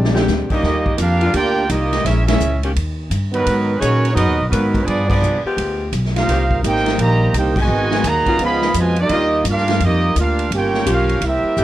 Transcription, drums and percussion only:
0.05 snare medium
0.16 snare medium
0.28 snare medium
0.28 hi-hat pedal medium
0.50 kick medium
0.50 crash medium
0.63 kick soft
0.63 snare soft
0.86 kick medium
0.98 kick soft
0.98 hi-hat pedal medium
0.98 ride medium
1.21 ride medium
1.34 kick soft
1.34 ride medium
1.69 kick soft
1.69 hi-hat pedal medium
1.69 ride medium
1.92 snare soft
1.92 ride medium
2.05 kick soft
2.05 snare soft
2.05 ride medium
2.28 snare medium
2.28 ride medium
2.40 hi-hat pedal medium
2.63 ride medium
2.76 kick soft
2.76 ride medium
3.11 kick soft
3.11 hi-hat pedal medium
3.11 ride medium
3.34 ride medium
3.46 kick soft
3.46 ride medium
3.82 kick soft
3.82 hi-hat pedal medium
3.82 ride medium
4.05 ride medium
4.17 kick soft
4.17 ride medium
4.52 kick soft
4.52 hi-hat pedal medium
4.52 ride medium
4.74 kick medium
4.74 ride medium
4.87 kick soft
4.87 ride medium
5.10 kick loud
5.10 crash medium
5.23 hi-hat pedal medium
5.57 kick soft
5.57 ride medium
5.93 kick soft
5.93 hi-hat pedal medium
5.93 ride medium
6.05 snare soft
6.16 snare soft
6.16 ride medium
6.28 kick soft
6.28 snare soft
6.28 ride medium
6.51 kick medium
6.63 kick soft
6.63 hi-hat pedal medium
6.63 ride medium
6.76 snare soft
6.86 snare medium
6.86 ride medium
6.98 kick soft
6.98 ride medium
7.33 kick soft
7.33 hi-hat pedal medium
7.33 ride medium
7.56 kick loud
7.56 crash medium
7.91 snare medium
8.04 kick soft
8.04 hi-hat pedal medium
8.04 ride medium
8.26 kick medium
8.26 ride medium
8.39 kick soft
8.39 ride medium
8.62 snare medium
8.74 kick soft
8.74 hi-hat pedal medium
8.74 ride medium
8.96 ride medium
9.09 kick soft
9.09 ride medium
9.45 kick soft
9.45 hi-hat pedal medium
9.45 ride medium
9.57 snare soft
9.68 snare medium
9.68 ride medium
9.80 kick soft
9.80 ride medium
10.16 kick soft
10.16 hi-hat pedal medium
10.16 ride medium
10.39 ride medium
10.51 kick soft
10.51 ride medium
10.74 snare soft
10.86 kick soft
10.86 hi-hat pedal medium
10.86 ride medium
11.09 ride medium
11.21 kick soft
11.21 ride medium
11.57 hi-hat pedal medium

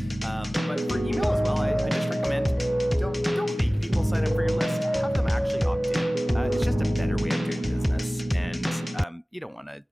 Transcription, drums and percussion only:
0.10 closed hi-hat soft
0.21 closed hi-hat medium
0.44 closed hi-hat medium
0.54 snare loud
0.54 closed hi-hat medium
0.78 closed hi-hat medium
0.90 closed hi-hat medium
1.13 closed hi-hat soft
1.23 kick loud
1.23 closed hi-hat medium
1.45 closed hi-hat medium
1.56 closed hi-hat medium
1.79 closed hi-hat medium
1.91 snare loud
1.91 closed hi-hat medium
2.12 closed hi-hat medium
2.24 closed hi-hat medium
2.45 kick medium
2.45 closed hi-hat medium
2.60 closed hi-hat medium
2.80 closed hi-hat soft
2.91 kick medium
2.91 closed hi-hat medium
3.14 closed hi-hat medium
3.24 snare loud
3.24 closed hi-hat medium
3.48 closed hi-hat medium
3.59 kick loud
3.59 closed hi-hat medium
3.83 closed hi-hat soft
3.93 kick loud
3.93 closed hi-hat medium
4.15 closed hi-hat soft
4.26 closed hi-hat medium
4.49 closed hi-hat medium
4.61 snare loud
4.61 closed hi-hat medium
4.82 closed hi-hat medium
4.94 closed hi-hat medium
5.15 kick medium
5.15 closed hi-hat medium
5.28 kick loud
5.28 closed hi-hat medium
5.50 closed hi-hat soft
5.61 kick medium
5.61 closed hi-hat medium
5.84 closed hi-hat medium
5.94 snare loud
5.94 closed hi-hat medium
6.17 closed hi-hat medium
6.29 kick loud
6.29 closed hi-hat medium
6.52 closed hi-hat soft
6.62 kick loud
6.62 closed hi-hat medium
6.85 closed hi-hat medium
6.96 closed hi-hat medium
7.18 closed hi-hat medium
7.31 snare loud
7.31 closed hi-hat medium
7.52 closed hi-hat medium
7.64 closed hi-hat medium
7.85 kick medium
7.85 closed hi-hat medium
7.99 closed hi-hat medium
8.19 closed hi-hat soft
8.30 kick medium
8.30 closed hi-hat medium
8.54 closed hi-hat medium
8.63 snare loud
8.63 closed hi-hat medium
8.87 closed hi-hat medium
8.99 kick loud
8.99 closed hi-hat medium

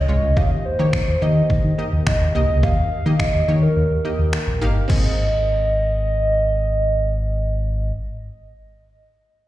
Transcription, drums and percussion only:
0.37 kick loud
0.93 finger snap loud
0.93 kick loud
1.50 kick loud
2.07 finger snap loud
2.07 kick loud
2.63 kick loud
3.20 finger snap loud
3.20 kick loud
4.33 finger snap loud
4.90 kick loud
4.90 crash medium

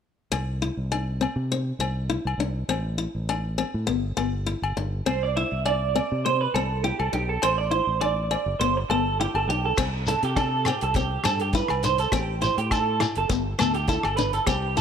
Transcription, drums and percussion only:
0.32 low agogo medium
0.92 low agogo medium
1.22 low agogo medium
1.81 low agogo medium
2.27 low agogo medium
2.70 low agogo soft
3.30 low agogo medium
3.58 low agogo medium
4.18 low agogo medium
4.64 low agogo medium
5.07 low agogo medium
5.66 low agogo medium
5.96 low agogo medium
6.55 low agogo medium
7.00 low agogo medium
7.42 low agogo medium
8.02 low agogo medium
8.31 low agogo medium
8.90 low agogo medium
9.35 low agogo medium
9.77 kick medium
9.77 cross-stick medium
9.77 crash medium
9.77 low agogo medium
9.77 shekere medium
10.07 closed hi-hat soft
10.07 shekere medium
10.23 closed hi-hat soft
10.36 kick medium
10.36 cross-stick medium
10.36 closed hi-hat soft
10.36 low agogo medium
10.36 shekere medium
10.65 cross-stick medium
10.65 closed hi-hat medium
10.65 low agogo medium
10.65 shekere medium
10.81 closed hi-hat soft
10.94 kick medium
10.94 closed hi-hat medium
10.94 shekere medium
11.24 cross-stick medium
11.24 closed hi-hat soft
11.24 low agogo medium
11.24 shekere medium
11.40 closed hi-hat soft
11.53 kick medium
11.53 closed hi-hat soft
11.53 shekere medium
11.68 cross-stick medium
11.68 low agogo medium
11.83 closed hi-hat medium
11.83 shekere loud
11.98 closed hi-hat soft
11.98 shekere soft
12.12 kick medium
12.12 cross-stick medium
12.12 closed hi-hat medium
12.12 low agogo medium
12.12 shekere medium
12.41 closed hi-hat soft
12.41 shekere medium
12.58 closed hi-hat soft
12.71 kick medium
12.71 cross-stick medium
12.71 closed hi-hat soft
12.71 low agogo medium
12.71 shekere medium
13.00 cross-stick medium
13.00 closed hi-hat soft
13.00 low agogo medium
13.00 shekere medium
13.15 closed hi-hat soft
13.29 kick medium
13.29 closed hi-hat soft
13.29 shekere medium
13.59 cross-stick medium
13.59 closed hi-hat soft
13.59 low agogo medium
13.59 shekere loud
13.74 closed hi-hat soft
13.88 kick medium
13.88 closed hi-hat soft
13.88 shekere medium
14.03 cross-stick medium
14.03 low agogo medium
14.17 closed hi-hat soft
14.17 shekere loud
14.33 closed hi-hat soft
14.33 shekere soft
14.47 kick medium
14.47 cross-stick medium
14.47 closed hi-hat soft
14.47 low agogo medium
14.47 shekere medium
14.77 closed hi-hat soft
14.77 shekere medium

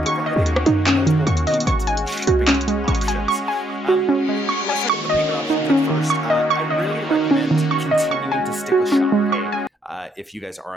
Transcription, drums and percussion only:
0.06 closed hi-hat medium
0.46 closed hi-hat medium
0.56 cross-stick loud
0.66 closed hi-hat medium
0.87 clap loud
0.87 closed hi-hat medium
1.07 closed hi-hat medium
1.27 closed hi-hat medium
1.37 closed hi-hat medium
1.47 closed hi-hat soft
1.47 open hi-hat medium
1.54 closed hi-hat medium
1.60 closed hi-hat medium
1.67 closed hi-hat medium
1.87 closed hi-hat medium
1.97 closed hi-hat medium
2.07 closed hi-hat soft
2.12 closed hi-hat medium
2.17 closed hi-hat medium
2.22 closed hi-hat medium
2.27 closed hi-hat medium
2.48 clap loud
2.48 closed hi-hat soft
2.54 closed hi-hat medium
2.61 closed hi-hat medium
2.68 closed hi-hat medium
2.88 closed hi-hat soft
2.95 closed hi-hat medium
3.01 closed hi-hat medium
3.08 closed hi-hat medium

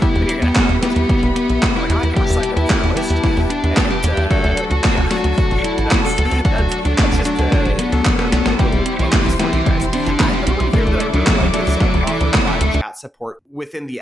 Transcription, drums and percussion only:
0.02 kick loud
0.02 closed hi-hat medium
0.16 closed hi-hat soft
0.29 closed hi-hat medium
0.42 closed hi-hat medium
0.56 kick loud
0.56 snare loud
0.56 clap medium
0.56 closed hi-hat soft
0.69 closed hi-hat soft
0.83 snare medium
0.83 closed hi-hat medium
0.96 closed hi-hat soft
1.09 kick loud
1.09 closed hi-hat soft
1.23 closed hi-hat soft
1.36 closed hi-hat medium
1.50 closed hi-hat soft
1.63 kick loud
1.63 snare loud
1.63 clap loud
1.63 closed hi-hat soft
1.76 closed hi-hat soft
1.90 closed hi-hat medium
2.03 closed hi-hat soft
2.16 kick loud
2.16 closed hi-hat medium
2.30 closed hi-hat soft
2.43 closed hi-hat medium
2.57 closed hi-hat medium
2.70 kick loud
2.70 snare loud
2.70 clap medium
2.70 closed hi-hat soft
2.84 closed hi-hat soft
2.97 closed hi-hat medium
3.10 closed hi-hat medium
3.24 kick loud
3.24 snare medium
3.24 closed hi-hat soft
3.37 closed hi-hat soft
3.50 closed hi-hat medium
3.64 closed hi-hat medium
3.77 kick loud
3.77 snare loud
3.77 clap loud
3.77 closed hi-hat soft
3.91 closed hi-hat soft
4.04 closed hi-hat medium
4.17 closed hi-hat medium
4.31 kick loud
4.31 closed hi-hat medium
4.44 closed hi-hat soft
4.57 closed hi-hat medium
4.71 closed hi-hat medium
4.84 kick loud
4.84 snare loud
4.84 clap medium
4.84 closed hi-hat medium
4.97 closed hi-hat soft
5.11 snare medium
5.11 closed hi-hat loud
5.24 closed hi-hat medium
5.38 kick loud
5.38 closed hi-hat medium
5.51 closed hi-hat soft
5.64 closed hi-hat medium
5.78 closed hi-hat medium
5.91 kick loud
5.91 snare loud
5.91 clap medium
5.91 closed hi-hat medium
6.05 closed hi-hat soft
6.18 closed hi-hat medium
6.31 closed hi-hat medium
6.45 kick loud
6.45 closed hi-hat medium
6.58 closed hi-hat soft
6.72 closed hi-hat medium
6.85 closed hi-hat medium
6.99 kick loud
6.99 snare loud
6.99 clap medium
6.99 closed hi-hat medium
7.12 closed hi-hat soft
7.25 closed hi-hat medium
7.39 closed hi-hat medium
7.52 kick loud
7.52 snare medium
7.52 closed hi-hat medium
7.65 closed hi-hat soft
7.79 closed hi-hat medium
7.92 closed hi-hat medium
8.06 kick loud
8.06 snare medium
8.06 clap loud
8.06 closed hi-hat medium
8.19 snare medium
8.19 closed hi-hat soft
8.32 snare medium
8.32 closed hi-hat loud
8.46 snare medium
8.46 closed hi-hat medium
8.59 kick loud
8.59 closed hi-hat medium
8.72 closed hi-hat soft
8.86 closed hi-hat medium
8.99 closed hi-hat medium
9.13 kick loud
9.13 snare loud
9.13 clap loud
9.13 closed hi-hat medium
9.26 closed hi-hat soft
9.39 snare medium
9.39 closed hi-hat loud
9.53 closed hi-hat medium
9.66 kick loud
9.66 closed hi-hat medium
9.80 closed hi-hat soft
9.93 closed hi-hat medium
10.07 closed hi-hat medium
10.20 kick loud
10.20 snare loud
10.20 clap loud
10.20 closed hi-hat medium
10.33 closed hi-hat soft
10.47 closed hi-hat loud
10.60 closed hi-hat medium
10.73 kick loud
10.73 closed hi-hat medium
10.87 closed hi-hat soft
11.00 closed hi-hat medium
11.14 closed hi-hat medium
11.27 kick loud
11.27 snare loud
11.27 clap loud
11.27 closed hi-hat medium
11.40 closed hi-hat soft
11.54 closed hi-hat medium
11.67 closed hi-hat medium
11.80 kick loud
11.80 snare medium
11.80 closed hi-hat medium
11.94 closed hi-hat soft
12.07 closed hi-hat medium
12.21 closed hi-hat medium
12.34 kick loud
12.34 snare loud
12.34 clap loud
12.34 closed hi-hat medium
12.48 closed hi-hat soft
12.61 closed hi-hat medium
12.74 closed hi-hat medium

